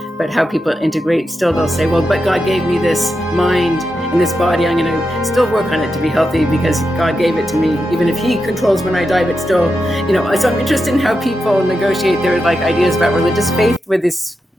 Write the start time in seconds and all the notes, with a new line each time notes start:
Already playing: F2 C3 G#3 G#4 C5 C6
0.24 G#4
0.67 G#3
1.10 C3
1.50 F1 F2 G#3 G#4 C5 G5 G#5
1.72 C4 G4 G5
1.93 C3 G#3 G#4 G#5
2.13 C4 G4 G5
2.33 F1 F2 G#3 G#4 G#5
2.55 C4 G4 G5
2.75 G#3 G#4 G5 G#5
2.94 C4 G4 G5
3.15 F1 F2 G#3 G#4 G#5
3.34 C4 G4 G5
3.54 C3 G#3 G#4 G#5
3.75 C4 G4 G5
3.94 F1 F2 A#3 C4 A#4 C5
4.13 C4 C5 D#5
4.34 C3 A#3 A#4 C5
4.54 C4 C5 D#5
4.73 F1 F2 G3 A#3 A#4 C5
4.94 C4 C5 D#5
5.13 A#3 A#4 C5
5.34 C4 C5 D#5
5.53 F1 F2 G3 A#3 A#4 C5
5.73 C4 C5 D#5
5.94 C3 A#3 A#4 C5
6.14 C4 C5 D#5
6.33 F1 F2 A#3 G#4 C5 G#5
6.54 C4 A#4 D#5
6.73 C3 A#3 G#4 C5
6.93 C4 A#4 D#5
7.13 F1 F2 G#3 A#3 G#4 C5
7.33 C4 A#4 D#5
7.53 A#3 G#4 A#4 C5
7.72 C4 A#4 D#5
7.93 F1 F2 G#3 A#3 G#4 C5
8.14 C4 A#4 D#5
8.33 C3 A#3 G#4 C5
8.54 C4 A#4 D#5
8.73 F1 F2 C#4 D#4 G#4 C#5 D#5
8.94 C#4 F4 D#5
9.12 F3 D#4 G#4 C#5
9.34 C#4 F4 D#5
9.52 F1 F2 G#3 D#4 G#4 C#5
9.71 C#4 F4 D#5
9.90 D#4 G#4 C#5
10.10 C#4 F4 D#5
10.29 F1 F2 G#3 D#4 G#4 C#5
10.49 C#4 F4 D#5
10.69 F3 D#4 G#4 C#5
10.86 C#4 F4 D#5
11.07 F1 F2 G#3 C4 G#4 C5 G5
11.47 C3
11.87 G#3
12.28 C5
12.69 G#3
13.08 C3
13.46 F2 C4 G4 A#4 A#5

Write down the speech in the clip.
but how people integrate still they'll say well but god gave me this mind and this body. I'm going to still work on it to be healthy because god gave it to me even if he controls when i die but still you know so i'm interested in how people negotiate their like ideas about religious faith with this